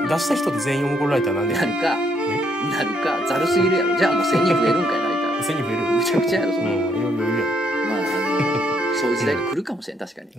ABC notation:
X:1
M:9/8
L:1/8
Q:3/8=76
K:Dm
V:1 name="Oboe"
d2 c4 z3 | z2 d e f2 e3 | d4 z4 z | c3 c d2 c3 |]
V:2 name="Cello"
D4- D F3 A | G2 F6- F- | F2 G F2 E3 D | A8 G |]
V:3 name="Marimba"
z D2 G F F D F D | z D2 G F F D F D | z D2 G F F D F D | F2 D E D2 F G F |]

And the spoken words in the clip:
出した人って全員おもころライターなんねやろなるか、え？なるか、ざるすぎるやろ。じゃあもう1000人増えるんかい、ライターが。千人増えるよ。むちゃくちゃやろ、そうんん、なの。余裕やろ。まあ、あの、そういう時代が来るかもしれん、確かに。